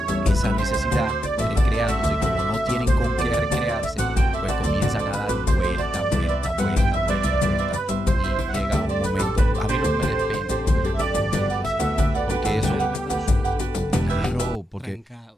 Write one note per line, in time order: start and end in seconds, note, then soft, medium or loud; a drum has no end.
0.00 0.23 A2 medium
0.00 0.29 C#5 medium
0.08 0.25 E2 medium
0.08 0.36 G3 medium
0.08 0.37 C#4 medium
0.08 0.37 E4 medium
0.08 0.41 A4 medium
0.08 0.41 C#5 medium
0.08 0.40 E5 medium
0.08 pandeiro medium
0.08 maracas medium
0.08 surdo soft
0.26 0.68 A1 medium
0.26 0.57 B4 medium
0.26 pandeiro medium
0.26 maracas medium
0.26 surdo loud
0.43 0.87 G3 medium
0.43 0.87 C#4 medium
0.43 0.87 E4 medium
0.43 0.57 A4 soft
0.43 0.58 C#5 medium
0.43 0.58 E5 medium
0.43 pandeiro soft
0.43 maracas soft
0.58 0.89 G4 medium
0.58 0.90 A4 soft
0.58 1.26 C5 loud
0.58 0.90 E5 medium
0.58 pandeiro medium
0.73 0.88 C#2 medium
0.73 pandeiro medium
0.73 maracas medium
0.73 surdo soft
0.91 1.33 D2 loud
0.91 1.53 D3 soft
0.91 1.35 A3 soft
0.91 1.35 C4 soft
0.91 1.06 F#4 soft
0.91 1.35 F#4 medium
0.91 1.06 A4 medium
0.91 1.07 C5 soft
0.91 1.06 D5 soft
0.91 pandeiro medium
0.91 maracas medium
0.91 surdo medium
1.08 1.22 A4 medium
1.08 1.22 C5 medium
1.08 1.22 D5 medium
1.08 pandeiro soft
1.08 maracas soft
1.22 1.41 D5 medium
1.22 muted cavaquinho stroke soft
1.22 pandeiro medium
1.22 maracas medium
1.22 surdo soft
1.38 1.53 A1 medium
1.38 1.83 A3 medium
1.38 1.83 C4 medium
1.38 1.83 F#4 medium
1.38 1.55 A4 soft
1.38 1.54 C5 medium
1.38 1.54 D5 medium
1.38 1.56 E5 medium
1.38 pandeiro medium
1.38 maracas medium
1.55 2.02 A1 medium
1.55 2.18 A2 medium
1.55 1.71 F#4 soft
1.55 1.71 A4 soft
1.55 1.71 C5 soft
1.55 1.71 D5 medium
1.55 1.91 D5 medium
1.55 pandeiro medium
1.55 maracas medium
1.55 surdo loud
1.72 1.86 A4 soft
1.72 1.87 C5 medium
1.72 1.87 D5 medium
1.72 pandeiro soft
1.72 maracas soft
1.87 2.08 A3 medium
1.87 2.08 C4 medium
1.87 2.03 F#4 medium
1.87 2.08 F#4 medium
1.87 2.02 A4 medium
1.87 2.02 C5 medium
1.87 2.01 D5 medium
1.87 2.83 E5 medium
1.87 pandeiro medium
1.87 maracas medium
1.87 surdo soft
2.02 2.18 D2 medium
2.02 2.19 A4 medium
2.02 2.19 C5 medium
2.02 2.19 D5 medium
2.02 pandeiro medium
2.02 maracas medium
2.02 surdo soft
2.20 2.63 A1 medium
2.20 2.83 D3 medium
2.20 2.65 A3 medium
2.20 2.65 C4 medium
2.20 2.36 F#4 soft
2.20 2.65 F#4 medium
2.20 2.36 A4 soft
2.20 2.36 C5 medium
2.20 2.36 D5 medium
2.20 pandeiro medium
2.20 maracas medium
2.20 surdo medium
2.37 2.52 A4 medium
2.37 2.52 C5 medium
2.37 2.52 D5 medium
2.37 pandeiro soft
2.37 maracas soft
2.53 muted cavaquinho stroke soft
2.53 pandeiro medium
2.67 2.86 A1 medium
2.67 2.97 A3 medium
2.67 2.97 C4 medium
2.67 2.97 F#4 medium
2.67 3.01 A4 medium
2.67 3.00 C5 medium
2.67 3.00 D5 medium
2.67 pandeiro medium
2.67 maracas medium
2.67 surdo soft
2.87 3.14 D2 medium
2.87 3.48 A2 medium
2.87 3.20 C5 medium
2.87 pandeiro medium
2.87 maracas medium
2.87 surdo medium
3.02 3.47 A3 medium
3.02 3.47 C4 soft
3.02 3.47 F#4 medium
3.02 3.17 A4 soft
3.02 3.17 C5 medium
3.02 3.17 D5 medium
3.02 pandeiro soft
3.02 maracas soft
3.17 3.32 E2 medium
3.17 3.49 F#4 soft
3.17 3.50 A4 soft
3.17 3.50 C5 soft
3.17 3.86 D5 medium
3.17 3.50 D5 soft
3.17 pandeiro medium
3.17 maracas medium
3.33 3.49 D2 medium
3.33 pandeiro medium
3.33 maracas medium
3.33 surdo soft
3.51 3.93 D2 medium
3.51 4.13 D3 soft
3.51 3.82 A3 soft
3.51 3.82 C4 medium
3.51 3.66 F#4 soft
3.51 3.82 F#4 medium
3.51 3.67 A4 soft
3.51 3.67 C5 soft
3.51 3.67 D5 soft
3.51 pandeiro medium
3.51 maracas medium
3.51 surdo medium
3.68 3.82 A4 medium
3.68 3.82 C5 medium
3.68 3.82 D5 medium
3.68 pandeiro soft
3.68 maracas soft
3.83 3.91 E5 medium
3.83 muted cavaquinho stroke soft
3.83 pandeiro medium
3.83 maracas medium
3.83 surdo soft
3.98 4.13 A1 medium
3.98 4.43 A3 medium
3.98 4.43 C4 medium
3.98 4.43 F#4 medium
3.98 4.15 A4 medium
3.98 4.15 C5 medium
3.98 4.14 D5 medium
3.98 4.14 F#5 medium
3.98 pandeiro medium
3.98 maracas medium
4.16 4.63 A1 medium
4.16 4.79 A2 medium
4.16 4.31 F#4 soft
4.16 4.32 A4 soft
4.16 4.32 C5 medium
4.16 4.32 D5 medium
4.16 4.33 G5 medium
4.16 pandeiro medium
4.16 maracas medium
4.16 surdo medium
4.33 4.47 A4 medium
4.33 4.48 C5 medium
4.33 4.48 D5 medium
4.33 4.50 E5 medium
4.33 pandeiro soft
4.33 maracas soft
4.48 4.68 A3 medium
4.48 4.68 C4 medium
4.48 4.64 F#4 medium
4.48 4.68 F#4 medium
4.48 4.64 A4 medium
4.48 4.63 C5 medium
4.48 5.10 D5 medium
4.48 4.62 D5 medium
4.48 pandeiro medium
4.48 maracas medium
4.48 surdo soft
4.63 4.78 D2 medium
4.63 4.80 A4 medium
4.63 4.80 C5 medium
4.63 4.79 D5 medium
4.63 pandeiro medium
4.63 maracas medium
4.63 surdo soft
4.81 5.23 A1 medium
4.81 5.43 D3 medium
4.81 5.25 A3 medium
4.81 5.25 C4 medium
4.81 4.97 F#4 medium
4.81 5.26 F#4 medium
4.81 4.97 A4 soft
4.81 4.97 C5 medium
4.81 4.97 D5 soft
4.81 pandeiro medium
4.81 maracas medium
4.81 surdo medium
4.99 5.13 A4 medium
4.99 5.13 C5 medium
4.99 5.13 D5 medium
4.99 pandeiro soft
4.99 maracas soft
5.13 5.44 B4 medium
5.13 muted cavaquinho stroke soft
5.13 pandeiro medium
5.13 maracas medium
5.28 5.46 A1 medium
5.28 5.57 A3 medium
5.28 5.57 C4 medium
5.28 5.57 F#4 medium
5.28 5.61 A4 soft
5.28 5.61 C5 medium
5.28 5.61 D5 medium
5.28 pandeiro medium
5.28 maracas medium
5.28 surdo soft
5.47 5.88 D2 medium
5.47 6.09 A2 medium
5.47 5.80 C5 medium
5.47 pandeiro medium
5.47 maracas medium
5.47 surdo medium
5.63 6.07 A3 medium
5.63 6.07 C4 medium
5.63 6.07 F#4 medium
5.63 5.77 A4 medium
5.63 5.78 C5 medium
5.63 5.78 D5 medium
5.63 pandeiro soft
5.63 maracas soft
5.78 6.10 F#4 soft
5.78 6.10 A4 soft
5.78 6.10 C5 soft
5.78 6.46 D5 medium
5.78 6.11 D5 soft
5.78 pandeiro medium
5.93 6.08 G2 medium
5.93 pandeiro medium
5.93 maracas medium
5.93 surdo soft
6.11 6.53 C2 loud
6.11 6.74 C3 soft
6.11 6.42 G3 soft
6.11 6.43 B3 soft
6.11 6.27 E4 soft
6.11 6.43 E4 medium
6.11 6.27 B4 soft
6.11 6.27 C5 soft
6.11 6.27 E5 soft
6.11 pandeiro medium
6.11 maracas medium
6.11 surdo medium
6.28 6.43 B4 medium
6.28 6.42 C5 medium
6.28 6.43 E5 medium
6.28 pandeiro soft
6.28 maracas soft
6.43 6.59 E5 medium
6.43 muted cavaquinho stroke soft
6.43 pandeiro medium
6.43 maracas medium
6.43 surdo soft
6.58 6.73 G2 medium
6.58 7.03 G3 medium
6.58 7.04 B3 medium
6.58 7.04 E4 medium
6.58 6.75 B4 medium
6.58 6.75 C5 soft
6.58 6.75 E5 medium
6.58 6.75 F#5 medium
6.58 pandeiro medium
6.58 maracas medium
6.76 7.23 G2 medium
6.76 7.39 G2 medium
6.76 6.92 E4 medium
6.76 6.93 B4 medium
6.76 6.92 C5 soft
6.76 6.92 E5 medium
6.76 6.94 G5 medium
6.76 pandeiro medium
6.76 maracas medium
6.76 surdo loud
6.94 7.08 B4 medium
6.94 7.08 C5 soft
6.94 7.09 E5 medium
6.94 pandeiro soft
6.94 maracas soft
7.08 7.28 G3 medium
7.08 7.28 B3 soft
7.08 7.24 E4 medium
7.08 7.29 E4 medium
7.08 7.24 B4 medium
7.08 7.24 C5 medium
7.08 7.77 D5 medium
7.08 7.23 E5 medium
7.08 pandeiro medium
7.08 maracas medium
7.24 7.39 C2 medium
7.24 7.40 B4 medium
7.24 7.41 C5 soft
7.24 7.40 E5 medium
7.24 pandeiro medium
7.24 maracas medium
7.24 surdo soft
7.42 7.84 G2 medium
7.42 8.04 C3 medium
7.42 7.73 G3 medium
7.42 7.73 B3 medium
7.42 7.57 E4 soft
7.42 7.73 E4 medium
7.42 7.58 B4 soft
7.42 7.57 C5 soft
7.42 7.58 E5 medium
7.42 pandeiro medium
7.42 maracas medium
7.42 surdo medium
7.59 7.73 B4 medium
7.59 7.72 C5 medium
7.59 7.73 E5 medium
7.59 pandeiro soft
7.59 maracas soft
7.73 7.89 B4 medium
7.73 muted cavaquinho stroke soft
7.73 pandeiro medium
7.73 maracas medium
7.89 8.06 G2 medium
7.89 8.17 G3 medium
7.89 8.17 B3 medium
7.89 8.18 E4 medium
7.89 8.22 B4 soft
7.89 8.22 C5 medium
7.89 8.21 E5 medium
7.89 pandeiro medium
7.89 maracas medium
7.89 surdo soft
8.07 8.48 C2 medium
8.07 8.69 G2 medium
8.07 8.51 C5 medium
8.07 pandeiro medium
8.07 maracas medium
8.07 surdo loud
8.24 8.68 G3 medium
8.24 8.68 B3 medium
8.24 8.68 E4 medium
8.24 8.38 B4 medium
8.24 8.38 C5 medium
8.24 8.39 E5 medium
8.24 pandeiro soft
8.24 maracas soft
8.38 8.70 E4 soft
8.38 8.71 B4 soft
8.38 8.71 C5 soft
8.38 8.71 E5 medium
8.38 pandeiro medium
8.49 8.56 F#5 medium
8.54 8.69 C2 medium
8.54 8.85 E5 medium
8.54 pandeiro medium
8.54 maracas medium
8.54 surdo soft
8.72 9.14 D2 medium
8.72 9.34 D3 soft
8.72 9.03 C4 soft
8.72 8.87 D4 soft
8.72 8.88 G4 soft
8.72 9.03 G4 soft
8.72 9.04 A4 soft
8.72 8.88 C5 soft
8.72 8.88 D5 soft
8.72 pandeiro medium
8.72 maracas medium
8.72 surdo medium
8.89 9.03 G4 medium
8.89 9.04 C5 medium
8.89 9.06 D5 medium
8.89 9.04 D5 medium
8.89 pandeiro soft
8.89 maracas soft
9.03 9.21 B4 medium
9.03 muted cavaquinho stroke soft
9.03 pandeiro medium
9.03 maracas medium
9.03 surdo soft
9.18 9.34 A1 medium
9.18 9.64 C4 medium
9.18 9.64 G4 medium
9.18 9.36 G4 medium
9.18 9.35 A4 medium
9.18 9.64 A4 medium
9.18 9.36 C5 medium
9.18 9.35 D5 medium
9.18 pandeiro medium
9.18 maracas medium
9.37 9.83 A1 medium
9.37 10.00 A2 medium
9.37 9.53 D4 medium
9.37 9.53 G4 soft
9.37 9.52 B4 medium
9.37 9.53 C5 medium
9.37 9.53 D5 medium
9.37 pandeiro medium
9.37 maracas medium
9.37 surdo loud
9.54 9.68 G4 medium
9.54 9.69 C5 medium
9.54 9.69 D5 medium
9.54 pandeiro soft
9.54 maracas soft
9.69 9.97 C4 soft
9.69 9.85 D4 medium
9.69 9.97 G4 medium
9.69 9.85 G4 medium
9.69 9.97 A4 medium
9.69 10.66 C5 medium
9.69 9.84 C5 medium
9.69 9.83 D5 medium
9.69 pandeiro medium
9.69 maracas medium
9.84 9.99 D2 medium
9.84 10.01 G4 medium
9.84 10.01 C5 medium
9.84 10.00 D5 medium
9.84 pandeiro medium
9.84 maracas medium
9.84 surdo soft
10.02 10.44 A1 medium
10.02 10.65 D3 medium
10.02 10.33 C4 medium
10.02 10.18 D4 medium
10.02 10.18 G4 soft
10.02 10.33 G4 medium
10.02 10.34 A4 medium
10.02 10.18 C5 soft
10.02 10.18 D5 soft
10.02 pandeiro medium
10.02 maracas medium
10.02 surdo medium
10.19 10.33 G4 medium
10.19 10.34 C5 medium
10.19 10.34 D5 medium
10.19 pandeiro soft
10.19 maracas soft
10.34 muted cavaquinho stroke soft
10.34 pandeiro medium
10.49 10.67 A1 medium
10.49 10.78 C4 medium
10.49 10.78 G4 medium
10.49 10.83 G4 medium
10.49 10.78 A4 medium
10.49 10.82 C5 medium
10.49 10.82 D5 medium
10.49 pandeiro medium
10.49 maracas medium
10.49 surdo soft
10.67 11.09 D2 medium
10.67 11.30 A2 medium
10.67 10.92 C5 medium
10.67 pandeiro medium
10.67 maracas medium
10.67 surdo loud
10.84 11.28 C4 medium
10.84 11.28 G4 medium
10.84 10.98 G4 medium
10.84 11.28 A4 medium
10.84 10.99 C5 medium
10.84 10.99 D5 medium
10.84 pandeiro soft
10.84 maracas soft
10.94 11.00 E5 medium
10.99 11.31 D4 soft
10.99 11.31 G4 medium
10.99 11.32 C5 soft
10.99 11.61 D5 loud
10.99 11.32 D5 soft
10.99 pandeiro medium
10.99 maracas medium
11.14 11.29 G#1 medium
11.14 pandeiro medium
11.14 maracas medium
11.14 surdo soft
11.32 11.74 G1 medium
11.32 11.94 G3 soft
11.32 11.76 B3 medium
11.32 11.48 D4 soft
11.32 11.76 F#4 medium
11.32 11.48 G4 soft
11.32 11.77 A4 medium
11.32 11.48 B4 soft
11.32 11.48 F#5 soft
11.32 pandeiro medium
11.32 maracas medium
11.32 surdo medium
11.50 11.63 G4 medium
11.50 11.63 B4 medium
11.50 11.64 F#5 medium
11.50 pandeiro soft
11.50 maracas soft
11.64 12.15 E5 medium
11.64 muted cavaquinho stroke soft
11.64 pandeiro medium
11.64 surdo soft
11.79 11.95 D2 medium
11.79 12.24 B3 medium
11.79 12.24 F#4 medium
11.79 11.96 G4 medium
11.79 12.25 A4 medium
11.79 11.96 B4 medium
11.79 11.95 F#5 medium
11.79 pandeiro medium
11.79 maracas medium
11.98 12.44 D2 medium
11.98 12.60 D3 medium
11.98 12.13 D4 soft
11.98 12.13 G4 soft
11.98 12.13 B4 soft
11.98 12.13 F#5 medium
11.98 pandeiro medium
11.98 maracas medium
11.98 surdo medium
12.14 12.29 G4 soft
12.14 12.29 B4 medium
12.14 12.31 D5 medium
12.14 12.29 F#5 medium
12.14 pandeiro soft
12.14 maracas soft
12.29 12.49 B3 medium
12.29 12.45 D4 medium
12.29 12.49 F#4 soft
12.29 12.45 G4 medium
12.29 12.49 A4 medium
12.29 12.45 B4 medium
12.29 12.44 B4 medium
12.29 12.43 F#5 medium
12.29 pandeiro medium
12.29 maracas medium
12.44 12.59 G1 medium
12.44 12.61 G4 medium
12.44 12.53 A4 medium
12.44 12.61 B4 medium
12.44 12.60 F#5 medium
12.44 pandeiro medium
12.44 maracas medium
12.44 surdo soft
12.62 13.04 D2 medium
12.62 13.24 G3 medium
12.62 13.06 B3 medium
12.62 12.78 D4 soft
12.62 12.78 G4 soft
12.62 13.57 G4 medium
12.62 13.07 A4 medium
12.62 12.78 B4 soft
12.62 12.78 F#5 medium
12.62 pandeiro medium
12.62 maracas medium
12.62 surdo medium
12.79 12.94 G4 soft
12.79 12.94 B4 medium
12.79 12.94 F#5 medium
12.79 pandeiro soft
12.79 maracas soft
12.95 muted cavaquinho stroke soft
12.95 pandeiro medium
12.95 maracas medium
13.10 13.27 D2 medium
13.10 13.54 B3 medium
13.10 13.43 G4 medium
13.10 13.55 A4 medium
13.10 13.42 B4 medium
13.10 13.42 F#5 medium
13.10 pandeiro medium
13.10 maracas medium
13.10 surdo soft
13.27 13.70 G1 medium
13.27 13.90 D3 medium
13.27 pandeiro medium
13.27 maracas medium
13.27 surdo loud
13.44 13.59 G4 soft
13.44 13.59 B4 medium
13.44 13.59 F#5 medium
13.44 pandeiro soft
13.44 maracas soft
13.59 13.79 B3 soft
13.59 13.91 D4 soft
13.59 13.79 F#4 soft
13.59 13.91 G4 soft
13.59 13.79 A4 soft
13.59 13.92 B4 soft
13.59 13.92 F#5 medium
13.59 pandeiro medium
13.59 maracas medium
13.75 13.90 F#1 medium
13.75 pandeiro medium
13.75 maracas medium
13.75 surdo soft
13.92 14.55 E1 loud
13.92 14.55 E3 soft
13.92 14.20 B3 medium
13.92 14.08 D4 soft
13.92 14.20 D4 soft
13.92 14.08 G4 soft
13.92 14.21 G4 medium
13.92 14.08 B4 soft
13.92 14.08 E5 medium
13.92 pandeiro medium
13.92 tamborim medium
13.92 maracas medium
13.92 surdo medium
14.09 14.23 G4 medium
14.09 14.23 B4 medium
14.09 14.24 E5 medium
14.09 pandeiro soft
14.09 maracas soft
14.24 14.55 B3 medium
14.24 14.55 D4 medium
14.24 14.55 G4 medium
14.24 pandeiro medium
14.24 tamborim medium
14.39 14.55 G4 soft
14.39 14.55 B4 medium
14.39 14.55 E5 medium
14.39 pandeiro medium
14.39 maracas medium